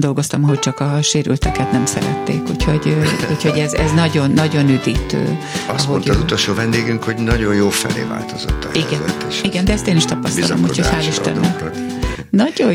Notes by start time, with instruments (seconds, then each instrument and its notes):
0.48 resonator guitar played with a steel bar G#4
0.57 resonator guitar played with a steel bar A4
1.42 steel-string acoustic guitar G2, baritone saxophone G2, resonator guitar played with a steel bar G4, kick, snare
1.72 snare
1.88 resonator guitar played with a steel bar F#4
2.01 steel-string acoustic guitar D3 G3 B3 G4, resonator guitar played with a steel bar G4, snare, hi-hat pedal
2.30 steel-string acoustic guitar B3 G4, snare
2.46 snare
2.60 baritone saxophone D2, steel-string acoustic guitar D3, resonator guitar played with a steel bar B4, kick, snare
2.90 snare
3.06 resonator guitar played with a steel bar B4
3.17 steel-string acoustic guitar D3 G3 B3 G4, snare, hi-hat pedal
3.47 steel-string acoustic guitar B3 G4, resonator guitar played with a steel bar D5, snare
3.64 snare
3.77 steel-string acoustic guitar G2, baritone saxophone G2, resonator guitar played with a steel bar B4, kick, snare
4.07 snare
4.36 baritone saxophone G2, steel-string acoustic guitar D3 G3 B3 G4, snare, hi-hat pedal
4.66 fiddle E5, snare
4.81 fiddle D5, snare
4.94 baritone saxophone F#2, steel-string acoustic guitar D3, fiddle B4, kick, snare
5.12 fiddle A4
5.25 fiddle G4, snare
5.40 snare
5.53 baritone saxophone E2, steel-string acoustic guitar D3 G3 B3 G4, snare, hi-hat pedal
5.84 snare
5.99 snare
6.13 baritone saxophone D2, steel-string acoustic guitar D3, kick, snare
6.43 snare
6.58 snare
6.71 steel-string acoustic guitar D3 A3 D4 F#4, snare, hi-hat pedal
7.01 steel-string acoustic guitar D4 F#4, snare
7.17 snare
7.31 steel-string acoustic guitar A2, baritone saxophone A2, kick, snare
7.61 snare
7.89 steel-string acoustic guitar D3 A3 D4 F#4, snare, hi-hat pedal
8.20 steel-string acoustic guitar D4 F#4, snare
8.34 snare
8.49 baritone saxophone D2, steel-string acoustic guitar D3, kick, snare
8.79 snare
9.08 steel-string acoustic guitar D3 A3 D4 F#4, snare, hi-hat pedal
9.38 snare
9.53 snare
9.67 baritone saxophone E2, steel-string acoustic guitar B2, kick, snare
9.96 resonator guitar played with a steel bar A4, snare
10.25 baritone saxophone F#2, steel-string acoustic guitar A2, snare, hi-hat pedal
10.56 snare
10.70 snare
10.84 steel-string acoustic guitar G2, baritone saxophone G2, resonator guitar played with a steel bar G4, kick, snare
11.14 snare
11.44 steel-string acoustic guitar D3 G3 B3 G4, resonator guitar played with a steel bar G4, snare, hi-hat pedal
11.72 steel-string acoustic guitar B3 G4, snare
11.88 snare
12.02 baritone saxophone D2, steel-string acoustic guitar A2, resonator guitar played with a steel bar B4, kick, snare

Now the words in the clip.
dolgoztam, hogy csak a sérülteket nem szerették, úgyhogy, úgyhogy ez, ez nagyon, nagyon üdítő. Azt mondta az utolsó vendégünk, hogy nagyon jó felé változott a igen, helyzet. És igen, de ezt én is tapasztalom, úgyhogy hál' Istennek. okot. Nagyon